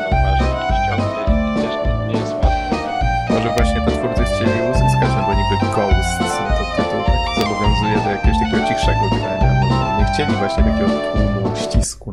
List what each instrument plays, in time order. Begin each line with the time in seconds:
Already playing: violin F#5
0.00 accordion F#5
0.12 upright bass C2, violin G5, accordion G5, kick
0.39 hammered dulcimer C4 E4 G4, violin D#5, snare
0.43 accordion D#5
0.54 violin F#5, accordion F#5
0.69 upright bass G2, violin G5, accordion G5, kick
0.91 violin F#5
0.98 hammered dulcimer C4 E4 G4, violin D#5, accordion D#5, snare
1.23 violin D5, accordion D#5
1.27 upright bass D2, accordion D5, kick
1.56 hammered dulcimer A3 D4 F#4, snare
1.85 upright bass A1, kick
2.13 hammered dulcimer A3 D4 F#4, snare
2.29 snare
2.42 upright bass D#2, violin G5, accordion G5, kick, crash
2.71 hammered dulcimer A#3 D#4 G4, violin D#5, accordion D#5, snare
2.86 accordion F#5, violin F#5
3.01 upright bass A#1, violin G5, accordion G5, kick
3.29 hammered dulcimer A#3 D#4 G4, violin D#5, accordion D#5, snare
3.44 violin D#5, accordion D#5
3.58 upright bass D2, violin D5, accordion D5, kick
3.86 hammered dulcimer A3 D4 F#4, accordion D5, violin D5, snare
4.02 violin C5
4.17 upright bass G2, violin D5, accordion D5, kick
4.44 hammered dulcimer A3 D4 F#4, accordion C5, violin C5, snare
4.73 upright bass C2, violin A5, accordion A5, kick
5.02 hammered dulcimer C4 E4 G4, violin G5, accordion G5, snare
5.16 violin A5, accordion A5
5.31 upright bass G2, violin A#5, accordion A#5, kick
5.60 hammered dulcimer C4 E4 G4, violin G5, accordion G5, snare
5.75 violin G5, accordion G5 A5
5.89 upright bass F2, violin F#5, accordion F#5, kick
6.19 hammered dulcimer C4 F4 A4, violin F#5, accordion F#5, snare
6.32 violin D5
6.47 upright bass E2, violin D#5, accordion D#5, kick
6.76 hammered dulcimer C4 F4 A4, accordion D5, violin D5, snare
6.99 accordion C6
7.06 upright bass D#2, violin A#5, accordion A#5, kick
7.27 violin D6
7.36 hammered dulcimer A#3 D#4 G4, snare
7.46 violin C6, accordion C6
7.64 upright bass A#1, violin A#5, accordion A#5, kick
7.84 violin A5, accordion A5
7.91 hammered dulcimer A#3 D#4, accordion A5, violin A5 A#5
7.95 hammered dulcimer G4, snare
8.04 accordion G5, violin G5
8.23 upright bass D2, accordion A5, violin A5, kick
8.42 accordion F#5, violin F#5
8.52 hammered dulcimer A3 D4 F#4, snare
8.61 accordion G5, violin G5
8.81 upright bass A1, accordion A5, violin A5, kick, snare
9.02 accordion A#5, violin A#5
9.11 hammered dulcimer A3 D4 F#4, snare
9.22 accordion A5, violin A5
9.41 upright bass C2, accordion G5, violin G5, kick
9.61 accordion A#5, violin A#5
9.70 hammered dulcimer C4 E4 G4, snare
9.80 accordion A5, violin A5
9.99 upright bass G2, violin G5, accordion G5, kick
10.20 violin F#5, accordion F#5
10.28 hammered dulcimer C4 E4 G4, snare
10.38 accordion G5, violin G5
10.58 upright bass D2, accordion D5, violin D5, kick
10.64 accordion D#5
10.72 accordion D5
10.87 hammered dulcimer A3 D4 F#4, snare
11.16 upright bass A1, kick, snare
11.44 hammered dulcimer A3 D4 F#4, snare
11.60 snare
11.74 upright bass G1, kick